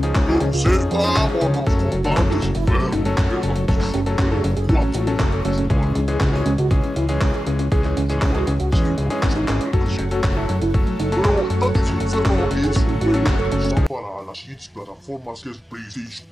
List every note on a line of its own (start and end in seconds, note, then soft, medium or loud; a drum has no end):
0.00 0.13 C#2 medium
0.00 0.25 F3 medium
0.00 0.25 C#4 medium
0.00 0.25 D#4 medium
0.00 0.11 G#4 medium
0.00 0.25 G#4 medium
0.00 closed hi-hat medium
0.15 0.38 C#2 medium
0.15 0.24 C#4 medium
0.15 kick loud
0.15 clap loud
0.15 closed hi-hat medium
0.28 0.46 F3 medium
0.28 0.46 C#4 medium
0.28 0.46 D#4 medium
0.28 0.37 F#4 medium
0.28 0.46 G#4 medium
0.40 0.52 C#2 loud
0.40 0.49 C#4 medium
0.40 closed hi-hat medium
0.53 0.65 C#2 medium
0.53 0.62 F4 medium
0.53 closed hi-hat soft
0.66 0.88 F2 medium
0.66 1.01 F3 medium
0.66 0.75 C#4 medium
0.66 1.01 C#4 medium
0.66 1.01 D#4 medium
0.66 1.01 G#4 medium
0.66 kick loud
0.66 closed hi-hat medium
0.78 0.87 C#4 medium
0.78 closed hi-hat soft
0.91 1.14 F2 medium
0.91 1.00 G#4 medium
0.91 closed hi-hat medium
1.04 1.39 F3 medium
1.04 1.39 C#4 medium
1.04 1.12 C#4 medium
1.04 1.39 D#4 medium
1.04 1.39 G#4 loud
1.04 closed hi-hat medium
1.16 1.28 C#2 medium
1.16 1.25 C#4 medium
1.16 kick loud
1.16 clap loud
1.16 closed hi-hat medium
1.29 1.38 G#4 loud
1.29 closed hi-hat soft
1.41 1.64 C#2 medium
1.41 1.59 F3 medium
1.41 1.59 C#4 medium
1.41 1.50 C#4 medium
1.41 1.59 D#4 medium
1.41 1.59 G#4 medium
1.41 closed hi-hat medium
1.54 1.63 C#4 medium
1.54 closed hi-hat medium
1.67 1.89 F#1 loud
1.67 1.95 F#3 medium
1.67 1.95 A3 medium
1.67 1.95 C#4 medium
1.67 1.75 F#4 loud
1.67 1.95 A4 loud
1.67 kick loud
1.67 closed hi-hat medium
1.79 1.88 F#3 medium
1.79 closed hi-hat soft
1.92 2.15 F#1 medium
1.92 2.00 F#3 medium
1.92 closed hi-hat medium
2.04 2.27 F#3 medium
2.04 2.27 A3 medium
2.04 2.27 C#4 medium
2.04 2.13 F#4 medium
2.04 2.27 A4 medium
2.04 closed hi-hat soft
2.17 2.40 F#1 medium
2.17 2.26 F#3 medium
2.17 kick loud
2.17 clap loud
2.17 closed hi-hat medium
2.30 2.47 F#3 medium
2.30 2.47 A3 medium
2.30 2.47 C#4 medium
2.30 2.38 E4 medium
2.30 2.47 A4 loud
2.42 2.54 F#1 medium
2.42 2.51 F#3 medium
2.42 closed hi-hat medium
2.55 2.66 F#1 medium
2.55 2.64 E4 medium
2.55 closed hi-hat soft
2.67 2.79 F#1 medium
2.67 3.02 F#3 medium
2.67 2.76 F#3 medium
2.67 3.02 A3 medium
2.67 3.02 C#4 medium
2.67 3.02 A4 medium
2.67 kick loud
2.67 closed hi-hat medium
2.80 2.89 F#3 medium
2.80 closed hi-hat soft
2.92 3.15 F#1 medium
2.92 3.01 D#4 medium
2.92 closed hi-hat medium
3.05 3.14 F#3 medium
3.05 3.40 F#3 medium
3.05 3.40 A3 medium
3.05 3.40 C#4 medium
3.05 3.40 A4 loud
3.05 closed hi-hat soft
3.18 3.29 F#1 medium
3.18 3.27 F#3 medium
3.18 kick loud
3.18 clap loud
3.18 closed hi-hat medium
3.30 3.39 F#4 loud
3.30 closed hi-hat soft
3.43 3.66 F#1 medium
3.43 3.61 F#3 medium
3.43 3.52 F#3 medium
3.43 3.61 A3 medium
3.43 3.61 C#4 medium
3.43 3.61 A4 medium
3.43 closed hi-hat medium
3.56 3.64 F#3 medium
3.56 closed hi-hat soft
3.68 3.91 F#1 loud
3.68 3.96 F#3 medium
3.68 3.96 A3 medium
3.68 3.96 C#4 medium
3.68 3.96 A4 loud
3.68 3.77 A4 loud
3.68 kick loud
3.68 closed hi-hat medium
3.81 3.90 C#4 medium
3.81 clap soft
3.81 closed hi-hat soft
3.94 4.16 F#1 medium
3.94 4.02 C#4 medium
3.94 closed hi-hat medium
4.06 4.28 F#3 medium
4.06 4.28 A3 medium
4.06 4.28 C#4 medium
4.06 4.28 A4 medium
4.06 4.15 A4 medium
4.06 closed hi-hat soft
4.19 4.41 F#1 medium
4.19 4.27 C#4 medium
4.19 kick medium
4.19 clap loud
4.19 closed hi-hat medium
4.31 4.49 F#3 medium
4.31 4.49 A3 medium
4.31 4.49 C#4 medium
4.31 4.40 G#4 medium
4.31 4.49 A4 loud
4.44 4.55 F#1 loud
4.44 4.53 C#4 medium
4.44 closed hi-hat medium
4.56 4.68 F#1 medium
4.56 4.65 G#4 medium
4.56 closed hi-hat soft
4.69 4.92 A1 medium
4.69 5.04 F#3 medium
4.69 5.04 A3 medium
4.69 5.04 C#4 medium
4.69 4.78 C#4 medium
4.69 5.04 A4 medium
4.69 kick loud
4.69 closed hi-hat medium
4.82 4.90 C#4 medium
4.82 closed hi-hat soft
4.94 5.17 A1 medium
4.94 5.03 F#4 medium
4.94 closed hi-hat medium
5.07 5.42 F#3 medium
5.07 5.42 A3 medium
5.07 5.16 C#4 medium
5.07 5.42 C#4 medium
5.07 5.42 A4 loud
5.07 closed hi-hat medium
5.19 5.42 F#1 medium
5.19 5.28 C#4 medium
5.19 kick loud
5.19 clap loud
5.19 closed hi-hat medium
5.32 5.41 A4 loud
5.32 closed hi-hat soft
5.44 5.67 F#1 medium
5.44 5.62 F#3 medium
5.44 5.62 A3 medium
5.44 5.53 C#4 medium
5.44 5.62 C#4 medium
5.44 5.62 A4 medium
5.44 closed hi-hat medium
5.57 5.66 C#4 medium
5.57 closed hi-hat soft
5.70 5.93 C#2 loud
5.70 5.98 E3 medium
5.70 5.98 G#3 medium
5.70 5.98 C#4 medium
5.70 5.79 G#4 medium
5.70 5.98 G#4 loud
5.70 kick loud
5.70 closed hi-hat medium
5.83 5.91 C#4 medium
5.83 closed hi-hat soft
5.95 6.18 C#2 medium
5.95 6.04 C#4 medium
5.95 closed hi-hat medium
6.08 6.30 E3 medium
6.08 6.30 G#3 medium
6.08 6.30 C#4 medium
6.08 6.30 G#4 medium
6.08 6.16 G#4 medium
6.08 closed hi-hat medium
6.20 6.43 C#2 medium
6.20 6.29 C#4 medium
6.20 kick loud
6.20 clap loud
6.20 closed hi-hat medium
6.33 6.51 E3 medium
6.33 6.51 G#3 medium
6.33 6.50 C#4 medium
6.33 6.42 F#4 medium
6.33 6.51 G#4 medium
6.46 6.57 C#2 medium
6.46 6.54 C#4 medium
6.46 closed hi-hat medium
6.58 6.70 C#2 medium
6.58 6.67 F#4 medium
6.58 closed hi-hat soft
6.71 6.82 C#2 medium
6.71 7.06 E3 medium
6.71 7.06 G#3 medium
6.71 6.79 C#4 medium
6.71 7.06 C#4 medium
6.71 7.06 G#4 medium
6.71 kick loud
6.71 closed hi-hat medium
6.84 6.92 C#4 medium
6.84 closed hi-hat soft
6.96 7.19 C#2 medium
6.96 7.05 E4 medium
6.96 closed hi-hat medium
7.09 7.43 E3 loud
7.09 7.43 G#3 medium
7.09 7.17 C#4 medium
7.09 7.44 C#4 medium
7.09 7.44 G#4 loud
7.09 closed hi-hat medium
7.21 7.33 C#2 medium
7.21 7.30 C#4 medium
7.21 kick medium
7.21 clap loud
7.21 closed hi-hat medium
7.34 7.42 G#4 medium
7.34 closed hi-hat soft
7.46 7.69 C#2 medium
7.46 7.64 E3 medium
7.46 7.64 G#3 medium
7.46 7.55 C#4 medium
7.46 7.64 C#4 medium
7.46 7.64 G#4 medium
7.46 closed hi-hat medium
7.59 7.68 C#4 medium
7.59 closed hi-hat medium
7.71 7.94 C#2 loud
7.71 8.00 E3 medium
7.71 8.00 G#3 medium
7.71 8.00 C#4 medium
7.71 7.80 G#4 loud
7.71 8.00 G#4 loud
7.71 kick loud
7.71 closed hi-hat medium
7.84 7.93 C#4 medium
7.84 clap soft
7.84 closed hi-hat soft
7.97 8.20 C#2 medium
7.97 8.05 C#4 medium
7.97 closed hi-hat medium
8.09 8.32 E3 medium
8.09 8.32 G#3 medium
8.09 8.32 C#4 medium
8.09 8.18 G#4 medium
8.09 8.32 G#4 loud
8.09 closed hi-hat medium
8.22 8.45 C#2 medium
8.22 8.31 C#4 medium
8.22 kick loud
8.22 clap loud
8.22 closed hi-hat medium
8.35 8.52 E3 medium
8.35 8.52 G#3 medium
8.35 8.52 C#4 medium
8.35 8.43 F#4 medium
8.35 8.52 G#4 loud
8.35 closed hi-hat soft
8.47 8.59 C#2 loud
8.47 8.56 C#4 medium
8.47 closed hi-hat medium
8.60 8.71 C#2 medium
8.60 8.68 F#4 medium
8.60 closed hi-hat medium
8.72 8.95 E2 medium
8.72 9.07 E3 medium
8.72 9.07 G#3 medium
8.72 8.81 C#4 medium
8.72 9.07 C#4 medium
8.72 9.07 G#4 medium
8.72 kick loud
8.72 closed hi-hat medium
8.85 8.94 C#4 medium
8.85 closed hi-hat soft
8.97 9.09 C#2 loud
8.97 9.06 E4 medium
8.97 closed hi-hat medium
9.10 9.45 E3 medium
9.10 9.45 G#3 medium
9.10 9.45 C#4 medium
9.10 9.19 C#4 medium
9.10 9.45 G#4 loud
9.10 closed hi-hat medium
9.23 9.46 G#1 loud
9.23 9.31 C#4 medium
9.23 kick medium
9.23 clap loud
9.23 closed hi-hat medium
9.35 9.44 D#4 loud
9.35 closed hi-hat soft
9.48 9.59 G#1 medium
9.48 9.66 E3 medium
9.48 9.66 G#3 medium
9.48 9.57 C#4 medium
9.48 9.66 C#4 medium
9.48 9.66 G#4 medium
9.48 clap medium
9.48 closed hi-hat medium
9.61 9.69 C#4 medium
9.61 closed hi-hat medium
9.73 9.96 F#1 loud
9.73 10.01 F#3 medium
9.73 10.01 A3 medium
9.73 10.01 C#4 medium
9.73 9.82 F#4 loud
9.73 10.01 A4 loud
9.73 13.73 A4 medium
9.73 13.73 C#5 medium
9.73 13.73 F#5 medium
9.73 13.87 C#6 medium
9.73 kick loud
9.73 closed hi-hat medium
9.86 9.95 F#3 medium
9.86 closed hi-hat soft
9.99 10.21 F#1 medium
9.99 10.07 F#3 medium
9.99 closed hi-hat medium
10.11 10.33 F#3 medium
10.11 10.33 A3 medium
10.11 10.34 C#4 medium
10.11 10.20 F#4 medium
10.11 10.33 A4 medium
10.11 closed hi-hat medium
10.24 10.46 F#1 medium
10.24 10.33 F#3 medium
10.24 kick loud
10.24 clap loud
10.24 closed hi-hat medium
10.36 10.54 F#3 medium
10.36 10.54 A3 medium
10.36 10.54 C#4 medium
10.36 10.45 E4 medium
10.36 10.54 A4 loud
10.49 10.60 F#1 medium
10.49 10.58 F#3 medium
10.49 closed hi-hat medium
10.62 10.73 F#1 medium
10.62 10.70 E4 medium
10.62 closed hi-hat soft
10.74 10.86 F#1 medium
10.74 11.09 F#3 medium
10.74 10.83 F#3 medium
10.74 11.09 A3 medium
10.74 11.09 C#4 medium
10.74 11.09 A4 medium
10.74 kick loud
10.74 closed hi-hat medium
10.87 10.95 F#3 medium
10.87 closed hi-hat soft
10.99 11.22 F#1 medium
10.99 11.08 D#4 medium
10.99 closed hi-hat medium
11.12 11.47 F#3 medium
11.12 11.21 F#3 medium
11.12 11.47 A3 medium
11.12 11.47 C#4 medium
11.12 11.47 A4 loud
11.12 closed hi-hat medium
11.25 11.36 F#1 medium
11.25 11.33 F#3 medium
11.25 kick loud
11.25 clap loud
11.25 closed hi-hat medium
11.37 11.46 F#4 loud
11.37 closed hi-hat soft
11.50 11.72 F#1 medium
11.50 11.67 F#3 medium
11.50 11.59 F#3 medium
11.50 11.67 A3 medium
11.50 11.67 C#4 medium
11.50 11.67 A4 medium
11.50 closed hi-hat medium
11.63 11.71 F#3 medium
11.63 closed hi-hat medium
11.75 11.98 F#1 loud
11.75 12.03 F#3 medium
11.75 12.03 A3 medium
11.75 12.03 C#4 medium
11.75 11.84 A4 loud
11.75 12.03 A4 loud
11.75 kick loud
11.75 closed hi-hat medium
11.88 11.96 C#4 medium
11.88 clap soft
11.88 closed hi-hat soft
12.00 12.23 F#1 medium
12.00 12.09 C#4 medium
12.00 closed hi-hat medium
12.13 12.35 F#3 medium
12.13 12.35 A3 medium
12.13 12.35 C#4 medium
12.13 12.21 A4 medium
12.13 12.35 A4 loud
12.13 closed hi-hat medium
12.25 12.48 F#1 medium
12.25 12.34 C#4 medium
12.25 kick loud
12.25 clap loud
12.25 closed hi-hat medium
12.38 12.56 F#3 medium
12.38 12.56 A3 medium
12.38 12.56 C#4 medium
12.38 12.47 G#4 medium
12.38 12.55 A4 loud
12.51 12.62 F#1 loud
12.51 12.59 C#4 medium
12.51 closed hi-hat medium
12.63 12.75 F#1 medium
12.63 12.72 G#4 medium
12.63 closed hi-hat medium
12.76 12.99 A1 medium
12.76 13.11 F#3 medium
12.76 13.11 A3 medium
12.76 12.84 C#4 medium
12.76 13.11 C#4 medium
12.76 13.11 A4 medium
12.76 kick loud
12.76 closed hi-hat medium
12.89 12.97 C#4 medium
12.89 closed hi-hat soft
13.01 13.24 A1 medium
13.01 13.10 F#4 medium
13.01 closed hi-hat medium
13.14 13.49 F#3 loud
13.14 13.49 A3 medium
13.14 13.49 C#4 medium
13.14 13.22 C#4 medium
13.14 13.49 A4 loud
13.14 closed hi-hat medium
13.26 13.49 F#1 medium
13.26 13.35 C#4 medium
13.26 kick loud
13.26 clap loud
13.26 closed hi-hat medium
13.39 13.47 A4 medium
13.39 closed hi-hat soft
13.52 13.74 F#1 medium
13.52 13.69 F#3 medium
13.52 13.69 A3 medium
13.52 13.69 C#4 medium
13.52 13.60 C#4 medium
13.52 13.69 A4 medium
13.52 closed hi-hat medium
13.64 13.73 C#4 medium
13.64 closed hi-hat medium
13.77 13.87 C#2 loud
13.77 13.87 F3 medium
13.77 13.87 C#4 medium
13.77 13.87 D#4 medium
13.77 13.87 G#4 medium
13.77 13.87 G#4 loud
13.77 13.86 G#4 loud
13.77 13.87 D#5 medium
13.77 13.87 F5 medium
13.77 kick loud
13.77 closed hi-hat medium